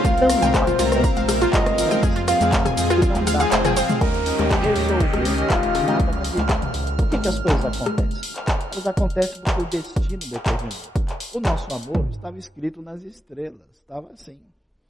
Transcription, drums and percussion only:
0.05 kick, closed hi-hat, shaker
0.18 closed hi-hat
0.29 cross-stick, open hi-hat, ride, shaker
0.42 clap, closed hi-hat, high conga, shaker
0.54 kick, cross-stick, clap, closed hi-hat, shaker
0.67 closed hi-hat, mid tom, shaker
0.79 open hi-hat, ride, high conga, shaker
0.92 cross-stick, closed hi-hat, shaker
1.04 kick, closed hi-hat, shaker
1.17 closed hi-hat, high conga
1.29 cross-stick, open hi-hat, ride, shaker
1.42 closed hi-hat, shaker
1.53 kick, clap, closed hi-hat, high conga, shaker
1.66 cross-stick, closed hi-hat
1.78 open hi-hat, ride, shaker
1.91 cross-stick, closed hi-hat, high conga, shaker
2.03 kick, closed hi-hat, shaker
2.16 closed hi-hat
2.28 cross-stick, open hi-hat, ride, shaker
2.41 clap, closed hi-hat, high conga, shaker
2.53 kick, clap, closed hi-hat, shaker
2.65 cross-stick, closed hi-hat, mid tom, shaker
2.77 open hi-hat, ride, shaker
2.90 cross-stick, closed hi-hat, shaker
3.02 kick, closed hi-hat, shaker
3.15 clap, closed hi-hat, high conga, shaker
3.27 cross-stick, open hi-hat, ride, shaker
3.40 closed hi-hat, shaker
3.52 clap, closed hi-hat, high conga, shaker
3.65 cross-stick, closed hi-hat, mid tom, shaker
3.77 open hi-hat, ride, shaker
3.89 closed hi-hat, mid tom, high conga, shaker
4.01 kick, closed hi-hat
4.14 closed hi-hat
4.26 open hi-hat
4.39 cross-stick, clap, closed hi-hat, high conga
4.51 kick, clap, closed hi-hat
4.64 closed hi-hat, mid tom
4.76 open hi-hat, high conga
4.89 closed hi-hat
5.00 kick, closed hi-hat
5.13 cross-stick, closed hi-hat, high conga
5.25 open hi-hat
5.38 closed hi-hat
5.50 kick, clap, closed hi-hat, high conga
5.63 closed hi-hat
5.75 cross-stick, open hi-hat
5.88 closed hi-hat, high conga
6.00 kick, closed hi-hat
6.13 closed hi-hat
6.24 open hi-hat
6.37 clap, closed hi-hat, high conga
6.49 kick, cross-stick, clap, closed hi-hat
6.62 closed hi-hat, mid tom
6.74 open hi-hat
6.87 closed hi-hat
6.99 kick, closed hi-hat
7.12 cross-stick, clap, closed hi-hat, high conga
7.24 open hi-hat
7.37 closed hi-hat
7.48 kick, clap, closed hi-hat, high conga
7.61 closed hi-hat
7.73 open hi-hat
7.86 cross-stick, closed hi-hat, high conga
7.98 kick, closed hi-hat
8.11 closed hi-hat
8.23 open hi-hat
8.36 clap, closed hi-hat
8.48 kick, clap, closed hi-hat
8.61 closed hi-hat
8.72 open hi-hat
8.85 closed hi-hat
8.97 kick, closed hi-hat
9.10 closed hi-hat
9.22 open hi-hat
9.35 closed hi-hat
9.47 kick, clap, closed hi-hat
9.60 closed hi-hat
9.72 open hi-hat
9.85 closed hi-hat
9.96 kick, closed hi-hat
10.09 closed hi-hat
10.21 open hi-hat
10.34 clap, closed hi-hat
10.46 kick, clap, closed hi-hat
10.59 closed hi-hat
10.71 open hi-hat
10.84 closed hi-hat
10.96 kick, closed hi-hat
11.09 clap, closed hi-hat
11.20 open hi-hat
11.33 closed hi-hat
11.45 kick, clap, closed hi-hat
11.58 closed hi-hat
11.70 open hi-hat
11.83 closed hi-hat
11.95 kick, floor tom

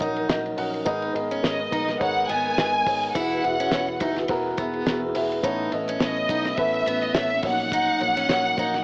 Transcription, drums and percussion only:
0.00 kick, ride
0.16 ride
0.29 snare, ride
0.46 ride
0.58 open hi-hat, ride
0.74 ride
0.86 kick, hi-hat pedal, ride
1.02 ride
1.15 ride
1.32 ride
1.44 snare, ride
1.72 kick, ride
1.88 snare, ride
2.01 kick, ride
2.29 ride
2.46 ride
2.58 snare, ride
2.86 kick, open hi-hat, ride
3.03 ride
3.15 kick, hi-hat pedal, ride
3.44 ride
3.60 ride
3.71 snare, ride
3.88 ride
4.00 kick, ride
4.16 snare, ride
4.28 kick, ride
4.57 kick, ride
4.73 ride
4.86 snare, ride
5.15 open hi-hat, ride
5.32 ride
5.43 kick, hi-hat pedal, ride
5.72 ride
5.88 ride
6.00 snare, ride
6.17 ride
6.29 kick, ride
6.45 snare, ride
6.57 kick, ride
6.74 ride
6.86 ride
7.02 ride
7.14 snare, ride
7.30 ride
7.43 kick, open hi-hat, ride
7.60 ride
7.72 kick, hi-hat pedal, ride
7.87 ride
8.01 ride
8.17 ride
8.29 snare, ride
8.46 ride
8.57 kick, ride
8.74 snare, ride

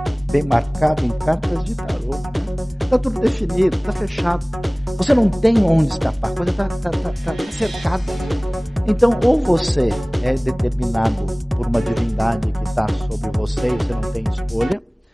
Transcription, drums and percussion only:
0.06 kick, snare, closed hi-hat
0.18 closed hi-hat
0.29 open hi-hat
0.41 closed hi-hat
0.52 kick, snare, closed hi-hat
0.64 closed hi-hat
0.75 open hi-hat
0.87 closed hi-hat
0.98 kick, snare, closed hi-hat
1.10 closed hi-hat
1.21 open hi-hat
1.33 closed hi-hat
1.43 kick, snare, closed hi-hat
1.56 closed hi-hat
1.66 open hi-hat
1.78 closed hi-hat
1.89 kick, snare, closed hi-hat
2.01 closed hi-hat
2.12 open hi-hat
2.24 closed hi-hat
2.35 kick, snare, closed hi-hat
2.47 closed hi-hat
2.58 open hi-hat
2.70 closed hi-hat
2.81 kick, snare, closed hi-hat
2.93 closed hi-hat
3.04 open hi-hat
3.16 closed hi-hat
3.27 kick, snare, closed hi-hat
3.39 closed hi-hat
3.49 open hi-hat
3.62 closed hi-hat
3.72 kick, snare, closed hi-hat
3.85 closed hi-hat
3.95 open hi-hat
4.07 closed hi-hat
4.18 kick, snare, closed hi-hat
4.30 closed hi-hat
4.41 open hi-hat
4.53 closed hi-hat
4.64 kick, snare, closed hi-hat
4.76 closed hi-hat
4.87 open hi-hat
4.99 closed hi-hat
5.10 kick, snare, closed hi-hat
5.22 closed hi-hat
5.33 open hi-hat
5.45 closed hi-hat
5.56 kick, snare, closed hi-hat
5.68 closed hi-hat
5.79 open hi-hat
5.91 closed hi-hat
6.01 kick, snare, closed hi-hat
6.14 closed hi-hat
6.24 open hi-hat
6.36 closed hi-hat
6.47 kick, snare, closed hi-hat
6.59 closed hi-hat
6.70 open hi-hat
6.82 closed hi-hat
6.93 kick, snare, closed hi-hat
7.05 closed hi-hat
7.16 open hi-hat
7.28 closed hi-hat
7.39 snare, closed hi-hat
7.51 closed hi-hat
7.62 open hi-hat
7.74 closed hi-hat
7.85 kick, closed hi-hat, crash
7.97 closed hi-hat
8.08 open hi-hat
8.20 closed hi-hat
8.31 kick, snare, closed hi-hat
8.43 closed hi-hat
8.53 open hi-hat
8.66 closed hi-hat
8.76 kick, closed hi-hat
8.88 closed hi-hat
8.99 open hi-hat
9.11 closed hi-hat
9.22 kick, snare, closed hi-hat
9.34 closed hi-hat
9.45 open hi-hat
9.57 closed hi-hat
9.68 kick, closed hi-hat
9.80 closed hi-hat
9.91 snare, open hi-hat
10.03 closed hi-hat
10.14 kick, snare, closed hi-hat
10.26 closed hi-hat
10.37 open hi-hat
10.49 closed hi-hat
10.59 kick, closed hi-hat
10.72 closed hi-hat
10.82 open hi-hat
10.94 closed hi-hat
11.05 kick, snare, closed hi-hat
11.17 closed hi-hat
11.28 open hi-hat
11.40 closed hi-hat
11.51 kick, closed hi-hat
11.63 closed hi-hat
11.74 open hi-hat
11.86 closed hi-hat
11.97 kick, snare, closed hi-hat
12.09 closed hi-hat
12.20 open hi-hat
12.32 closed hi-hat
12.43 kick, closed hi-hat
12.55 closed hi-hat
12.66 open hi-hat
12.78 closed hi-hat
12.89 kick, snare, closed hi-hat
13.01 closed hi-hat
13.11 open hi-hat
13.24 closed hi-hat
13.34 kick, closed hi-hat
13.46 closed hi-hat
13.57 snare, open hi-hat
13.69 closed hi-hat
13.80 kick, snare, closed hi-hat
13.92 closed hi-hat
14.03 open hi-hat
14.15 closed hi-hat
14.26 kick, closed hi-hat
14.38 closed hi-hat
14.49 open hi-hat
14.61 closed hi-hat

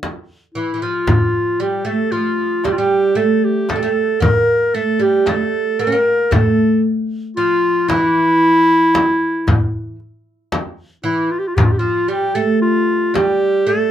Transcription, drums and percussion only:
0.03 darbuka tek, frame drum
0.55 darbuka ka
1.07 darbuka dum, frame drum
1.33 darbuka ka
2.13 darbuka ka
2.38 darbuka ka
2.64 darbuka tek, frame drum
3.69 darbuka tek, frame drum
4.21 darbuka dum, frame drum
5.26 darbuka tek, frame drum
6.32 frame drum, darbuka dum
6.58 darbuka ka
7.38 darbuka ka
7.64 darbuka ka
7.90 darbuka tek, frame drum
8.43 darbuka ka
8.94 darbuka tek, frame drum
9.47 darbuka dum, frame drum
10.00 darbuka ka
10.52 darbuka tek, frame drum
11.57 darbuka dum, frame drum
12.63 darbuka ka
12.89 darbuka ka
13.15 darbuka tek, frame drum
13.69 darbuka ka

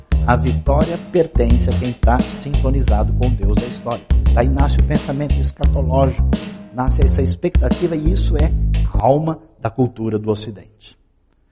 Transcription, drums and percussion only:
0.12 kick, closed hi-hat
0.46 closed hi-hat
0.81 snare, closed hi-hat
1.15 closed hi-hat
1.50 kick, closed hi-hat
1.70 snare
1.84 closed hi-hat
2.03 kick
2.19 snare, closed hi-hat
2.54 closed hi-hat
2.88 kick, closed hi-hat
3.22 closed hi-hat
3.57 snare, closed hi-hat
3.91 closed hi-hat
4.10 kick, closed hi-hat
4.26 kick, closed hi-hat
4.59 kick, closed hi-hat
4.79 kick
4.95 snare, closed hi-hat
5.29 closed hi-hat
5.63 kick
6.33 snare
7.02 kick
7.55 kick
7.71 snare
8.39 kick, closed hi-hat
8.74 closed hi-hat

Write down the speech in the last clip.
a vitória pertence a quem está sintonizado com o Deus da história. Daí nasce o pensamento escatológico, nasce essa expectativa e isso é a alma da cultura do Ocidente.